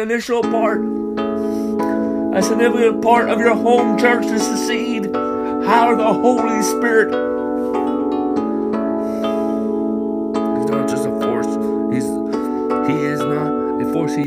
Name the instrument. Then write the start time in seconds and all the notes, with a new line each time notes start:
tine electric piano
0.43 A3 C#4 E4 G#4
1.17 A3 C#4 E4 G#4
1.79 A3 C#4 E4 B4
2.41 A3 C#4 E4 G#4
3.16 A3 C4 E4 G#4
3.22 C#4
3.78 A3 C#4 E4 G#4
4.39 B3 D4 F#4 A4
5.14 B3 D4 F#4 A4
5.76 B3 D4 F#4 A4
6.38 B3 D4 F#4 A4
7.12 B3 D4 F#4 B4
7.74 B3 D4 F#4 G#4
7.87 C#4 A4
8.12 F#4 D5
8.36 A3 C#4 E4 G#4
8.73 A3 C#4 E4 A4
9.23 A3 C#4 E4 G#4
10.34 A3 C#4 E4 G#4
10.71 A3 C#4 E4 G#4
11.21 A3 C#4 E4 G#4
12.33 B3 D4 F#4 A4
12.70 B3 D4 F#4 A4
13.20 B3 D4 F#4 A4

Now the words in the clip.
initial part, a significant part of your home church to succeed. How the Holy Spirit. He's not just a force. He's he is not a force. He